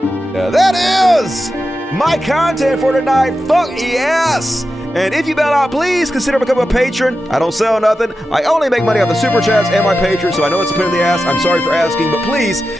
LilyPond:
<<
  \new Staff \with { instrumentName = "Violin" } { \time 4/4 \key bes \major \tempo 4 = 57 bes'2. c''4 | d''1 | f''4. d'''8 c'''4 bes''4 | }
  \new Staff \with { instrumentName = "Viola" } { \time 4/4 \key bes \major g'4 f'4 g'8 a'8 g'4 | f'4 d'4. bes'8 a'4 | bes'8 d''8 c''8 bes'8 d''8 c''8 d''8 bes'8 | }
  \new Staff \with { instrumentName = "Violin" } { \time 4/4 \key bes \major g'2. a'4 | bes'1 | f'4. d''8 c''4 bes'4 | }
  \new Staff \with { instrumentName = "Grand piano" } { \time 4/4 \key bes \major g,8 d'8 bes'8 d'8 ees,8 <g' bes'>8 f,8 <f' a'>8 | bes,8 d'8 bes'8 d'8 f8 d'8 bes'8 d'8 | bes,8 d'8 bes'8 d'8 f8 d'8 bes'8 d'8 | }
  \new Staff \with { instrumentName = "Cello" } { \time 4/4 \key bes \major bes4. f'8 ees'4. c'8 | c'4 bes2 r4 | f4. d'8 c'4 bes4 | }
>>